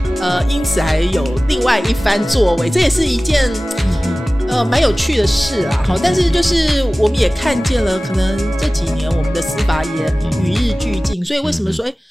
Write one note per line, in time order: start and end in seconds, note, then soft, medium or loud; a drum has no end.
0.00 1.10 G#3 medium
0.00 1.33 G#3 medium
0.00 1.10 C#4 medium
0.00 9.07 C#4 medium
0.00 1.10 E4 medium
0.00 9.07 E4 medium
0.00 1.10 C#5 loud
0.00 1.33 C#5 medium
0.04 0.13 C#2 loud
0.04 0.15 F#4 loud
0.04 closed hi-hat soft
0.04 shaker soft
0.16 0.28 E4 medium
0.16 open hi-hat medium
0.16 shaker medium
0.29 closed hi-hat soft
0.29 mid tom medium
0.29 shaker soft
0.40 0.53 C#4 loud
0.40 kick loud
0.40 closed hi-hat medium
0.40 shaker medium
0.53 closed hi-hat soft
0.53 shaker soft
0.64 1.09 G#1 medium
0.64 open hi-hat medium
0.64 shaker loud
0.78 shaker soft
0.88 1.01 G#4 medium
0.88 finger snap loud
0.88 kick loud
0.88 clap loud
0.88 closed hi-hat medium
0.88 shaker medium
1.02 closed hi-hat soft
1.12 1.70 A1 medium
1.12 1.20 G#3 medium
1.12 1.20 B3 medium
1.12 1.20 C#4 medium
1.12 1.20 E4 medium
1.12 1.20 D#5 loud
1.12 open hi-hat medium
1.12 shaker loud
1.26 finger snap medium
1.26 closed hi-hat soft
1.26 shaker soft
1.37 2.55 A3 medium
1.37 5.20 A3 medium
1.37 2.55 C#4 medium
1.37 1.44 C#4 medium
1.37 2.55 E4 medium
1.37 5.20 B4 medium
1.37 2.55 B4 loud
1.37 kick loud
1.37 closed hi-hat medium
1.37 mid tom medium
1.37 shaker medium
1.50 1.60 F#4 loud
1.50 closed hi-hat soft
1.50 shaker soft
1.61 1.73 E4 medium
1.61 open hi-hat medium
1.61 shaker loud
1.74 closed hi-hat soft
1.74 shaker soft
1.85 1.96 A1 loud
1.85 1.97 C#4 loud
1.85 finger snap loud
1.85 kick loud
1.85 clap loud
1.85 closed hi-hat medium
1.85 shaker medium
1.98 2.07 A1 loud
1.98 closed hi-hat soft
1.98 shaker soft
2.10 open hi-hat medium
2.10 shaker loud
2.22 closed hi-hat soft
2.22 mid tom medium
2.22 shaker soft
2.33 2.46 G#4 medium
2.33 kick loud
2.33 closed hi-hat medium
2.33 shaker medium
2.47 closed hi-hat soft
2.47 shaker soft
2.57 3.03 A2 medium
2.57 2.65 A3 medium
2.57 2.65 B3 medium
2.57 2.65 C#4 medium
2.57 2.65 E4 medium
2.57 2.65 B4 medium
2.57 open hi-hat medium
2.57 shaker loud
2.72 shaker soft
2.82 2.89 C#4 medium
2.82 finger snap loud
2.82 kick loud
2.82 clap loud
2.82 closed hi-hat medium
2.82 shaker medium
2.95 3.05 F#4 loud
2.95 closed hi-hat soft
3.06 3.63 A1 medium
3.06 3.18 E4 medium
3.06 open hi-hat medium
3.06 shaker loud
3.19 finger snap medium
3.19 closed hi-hat soft
3.19 shaker soft
3.30 4.97 A3 medium
3.30 3.43 C#4 loud
3.30 4.97 C#4 medium
3.30 4.97 E4 medium
3.30 4.97 B4 loud
3.30 kick loud
3.30 closed hi-hat medium
3.30 mid tom medium
3.30 shaker medium
3.43 closed hi-hat soft
3.43 shaker soft
3.54 open hi-hat medium
3.54 shaker medium
3.68 closed hi-hat soft
3.68 shaker soft
3.78 3.89 A1 loud
3.78 3.91 G#4 medium
3.78 finger snap loud
3.78 kick loud
3.78 clap loud
3.78 closed hi-hat medium
3.78 shaker medium
3.91 4.01 A1 loud
3.91 closed hi-hat soft
3.91 shaker soft
4.03 4.10 B3 medium
4.03 open hi-hat medium
4.03 shaker loud
4.16 closed hi-hat soft
4.16 mid tom medium
4.16 shaker soft
4.27 4.34 C#4 medium
4.27 kick loud
4.27 closed hi-hat medium
4.27 shaker medium
4.40 4.50 F#4 loud
4.40 closed hi-hat soft
4.40 shaker soft
4.51 4.96 A2 medium
4.51 4.63 E4 medium
4.51 open hi-hat medium
4.51 shaker medium
4.65 shaker soft
4.75 4.88 C#4 loud
4.75 finger snap loud
4.75 kick loud
4.75 clap loud
4.75 closed hi-hat medium
4.75 shaker medium
4.89 closed hi-hat soft
4.99 5.57 C#2 medium
4.99 5.07 A3 medium
4.99 5.07 C#4 medium
4.99 5.07 E4 medium
4.99 5.07 C#5 loud
4.99 open hi-hat medium
4.99 shaker loud
5.13 finger snap medium
5.13 closed hi-hat soft
5.13 shaker soft
5.24 11.13 G#3 medium
5.24 6.42 G#3 medium
5.24 5.36 C#4 loud
5.24 6.42 C#4 medium
5.24 6.42 E4 medium
5.24 11.00 C#5 medium
5.24 6.42 C#5 loud
5.24 kick loud
5.24 closed hi-hat medium
5.24 mid tom medium
5.24 high conga medium
5.24 low conga medium
5.24 shaker medium
5.37 closed hi-hat soft
5.37 muted conga medium
5.37 shaker soft
5.48 open hi-hat medium
5.48 shaker loud
5.60 closed hi-hat soft
5.60 muted conga soft
5.60 high conga medium
5.60 low conga medium
5.60 shaker soft
5.72 5.83 C#2 loud
5.72 5.85 G#4 medium
5.72 finger snap loud
5.72 kick loud
5.72 clap loud
5.72 closed hi-hat medium
5.72 shaker medium
5.84 5.94 C#2 loud
5.84 closed hi-hat soft
5.84 muted conga soft
5.84 high conga medium
5.84 shaker soft
5.96 6.03 B3 medium
5.96 open hi-hat medium
5.96 shaker loud
6.09 closed hi-hat soft
6.09 mid tom medium
6.09 shaker soft
6.19 6.28 C#4 medium
6.19 kick loud
6.19 closed hi-hat medium
6.19 muted conga soft
6.19 high conga loud
6.19 shaker medium
6.33 6.44 C#5 loud
6.33 closed hi-hat soft
6.33 shaker soft
6.44 6.90 G#1 medium
6.44 6.52 G#3 medium
6.44 6.52 C#4 medium
6.44 6.56 E4 medium
6.44 6.52 E4 medium
6.44 6.52 C#5 medium
6.44 open hi-hat medium
6.44 muted conga soft
6.44 high conga medium
6.44 shaker medium
6.58 shaker soft
6.69 6.81 C#4 loud
6.69 finger snap loud
6.69 kick loud
6.69 clap loud
6.69 closed hi-hat medium
6.69 muted conga soft
6.69 shaker medium
6.82 closed hi-hat soft
6.93 7.51 C#2 medium
6.93 open hi-hat medium
6.93 muted conga medium
6.93 low conga medium
6.93 shaker loud
7.07 finger snap medium
7.07 closed hi-hat soft
7.07 shaker soft
7.17 8.84 G#3 medium
7.17 8.84 C#4 medium
7.17 8.84 E4 medium
7.17 7.30 G#4 medium
7.17 8.84 C#5 loud
7.17 kick loud
7.17 closed hi-hat medium
7.17 mid tom medium
7.17 high conga medium
7.17 low conga medium
7.17 shaker medium
7.30 closed hi-hat soft
7.30 muted conga soft
7.30 shaker soft
7.41 7.49 B3 medium
7.41 open hi-hat medium
7.41 shaker medium
7.54 closed hi-hat soft
7.54 muted conga soft
7.54 high conga medium
7.54 low conga loud
7.54 shaker soft
7.66 7.76 C#2 loud
7.66 7.73 C#4 medium
7.66 finger snap loud
7.66 kick loud
7.66 clap loud
7.66 closed hi-hat medium
7.66 shaker medium
7.78 7.88 C#2 medium
7.78 7.89 C#5 loud
7.78 closed hi-hat soft
7.78 muted conga soft
7.78 high conga medium
7.78 shaker soft
7.90 8.02 E4 medium
7.90 open hi-hat medium
7.90 shaker medium
8.03 closed hi-hat soft
8.03 mid tom medium
8.03 shaker soft
8.14 8.27 C#4 loud
8.14 kick loud
8.14 closed hi-hat medium
8.14 muted conga soft
8.14 shaker soft
8.27 closed hi-hat soft
8.27 shaker soft
8.38 8.83 G#1 medium
8.38 open hi-hat medium
8.38 muted conga medium
8.38 shaker medium
8.52 shaker soft
8.61 8.75 G#4 medium
8.61 finger snap loud
8.61 kick loud
8.61 clap loud
8.61 closed hi-hat medium
8.61 muted conga soft
8.61 shaker medium
8.75 closed hi-hat soft
8.75 high conga medium
8.87 9.44 G#1 medium
8.87 8.94 G#3 medium
8.87 8.94 B3 medium
8.87 8.94 C#4 medium
8.87 8.94 E4 medium
8.87 8.94 D#5 loud
8.87 open hi-hat medium
8.87 muted conga medium
8.87 shaker medium
9.00 finger snap medium
9.00 closed hi-hat soft
9.00 shaker soft
9.11 10.29 G#3 medium
9.11 11.13 C#4 medium
9.11 10.29 C#4 medium
9.11 9.18 C#4 medium
9.11 11.13 D#4 medium
9.11 10.29 D#4 medium
9.11 10.29 C#5 loud
9.11 kick loud
9.11 closed hi-hat medium
9.11 mid tom medium
9.11 high conga medium
9.11 low conga loud
9.11 shaker medium
9.23 9.34 C#5 loud
9.23 closed hi-hat soft
9.23 muted conga medium
9.23 shaker soft
9.35 9.47 D#4 medium
9.35 open hi-hat medium
9.35 shaker medium
9.48 closed hi-hat soft
9.48 muted conga soft
9.48 high conga medium
9.48 low conga medium
9.48 shaker soft
9.59 9.70 G#1 loud
9.59 9.72 C#4 loud
9.59 finger snap loud
9.59 kick loud
9.59 clap loud
9.59 closed hi-hat medium
9.59 shaker medium
9.72 9.81 G#1 loud
9.72 closed hi-hat medium
9.72 muted conga soft
9.72 high conga medium
9.72 shaker soft
9.84 open hi-hat medium
9.84 shaker medium
9.97 closed hi-hat soft
9.97 mid tom medium
9.97 shaker soft
10.08 10.20 G#4 medium
10.08 kick loud
10.08 closed hi-hat medium
10.08 muted conga soft
10.08 high conga loud
10.08 shaker medium
10.21 closed hi-hat soft
10.21 shaker soft
10.32 10.77 G#2 medium
10.32 10.39 G#3 medium
10.32 10.39 B3 medium
10.32 10.39 C#4 medium
10.32 10.39 D#4 medium
10.32 10.39 C#5 medium
10.32 open hi-hat medium
10.32 muted conga medium
10.32 high conga medium
10.32 shaker medium
10.46 shaker soft
10.56 10.63 C#4 medium
10.56 finger snap loud
10.56 kick loud
10.56 clap loud
10.56 closed hi-hat medium
10.56 muted conga soft
10.56 shaker medium
10.69 10.79 C#5 loud
10.69 closed hi-hat soft
10.80 11.13 G#1 medium
10.80 10.92 D#4 medium
10.80 open hi-hat medium
10.80 muted conga medium
10.80 low conga medium
10.80 shaker medium
10.94 finger snap medium
10.94 closed hi-hat soft
10.94 shaker soft
11.04 11.13 G#3 medium
11.04 11.13 C#4 loud
11.04 11.13 C#4 medium
11.04 11.13 D#4 medium
11.04 11.13 B4 medium
11.04 11.13 C#5 loud
11.04 kick loud
11.04 closed hi-hat medium
11.04 mid tom medium
11.04 high conga medium
11.04 low conga loud
11.04 shaker medium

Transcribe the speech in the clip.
呃，因此还有另外一番作为，这也是一件。呃，蛮有趣的事啦，好，但是就是我们也看见了，可能这几年我们的司法也与日俱进，所以为什么说，哎，